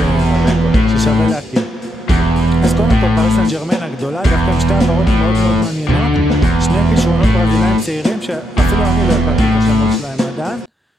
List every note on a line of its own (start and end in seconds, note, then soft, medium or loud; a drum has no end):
0.00 0.70 E1 medium
0.00 0.73 E2 medium
0.19 closed hi-hat medium
0.33 snare soft
0.47 snare loud
0.47 closed hi-hat medium
0.73 1.24 A1 medium
0.73 1.27 A2 medium
0.73 kick loud
0.73 closed hi-hat medium
1.02 closed hi-hat medium
1.28 closed hi-hat soft
1.56 snare loud
1.56 closed hi-hat medium
1.82 closed hi-hat medium
2.09 2.87 E1 medium
2.09 2.90 E2 loud
2.09 kick loud
2.09 closed hi-hat medium
2.36 closed hi-hat medium
2.64 snare loud
2.64 closed hi-hat medium
2.90 3.41 A1 medium
2.90 3.43 A2 medium
2.90 kick medium
2.90 closed hi-hat medium
3.17 closed hi-hat medium
3.45 closed hi-hat medium
3.71 snare loud
3.71 closed hi-hat medium
3.99 closed hi-hat medium
4.24 5.02 E1 medium
4.24 5.06 E2 loud
4.24 kick medium
4.24 closed hi-hat medium
4.52 closed hi-hat medium
4.80 snare loud
4.80 closed hi-hat medium
5.07 5.57 A1 medium
5.07 5.60 A2 medium
5.07 kick medium
5.07 closed hi-hat medium
5.35 closed hi-hat medium
5.62 closed hi-hat medium
5.88 6.38 D2 medium
5.88 6.41 D3 medium
5.88 high tom medium
6.16 mid tom medium
6.30 snare medium
6.42 7.19 E1 medium
6.42 7.22 E2 medium
6.42 kick medium
6.42 closed hi-hat medium
6.70 closed hi-hat medium
6.84 snare soft
6.97 snare loud
6.97 closed hi-hat medium
7.22 7.73 A1 medium
7.22 7.75 A2 medium
7.22 kick medium
7.22 closed hi-hat medium
7.51 closed hi-hat medium
7.78 closed hi-hat medium
8.04 snare loud
8.04 closed hi-hat medium
8.31 closed hi-hat medium
8.58 9.35 E1 medium
8.58 9.38 E2 medium
8.58 kick loud
8.58 closed hi-hat medium
8.85 closed hi-hat medium
8.99 snare soft
9.10 snare loud
9.10 closed hi-hat medium
9.38 9.89 A1 medium
9.38 9.92 A2 medium
9.38 kick loud
9.38 closed hi-hat medium
9.65 closed hi-hat medium
9.91 closed hi-hat medium
10.18 snare loud
10.18 closed hi-hat medium
10.45 closed hi-hat medium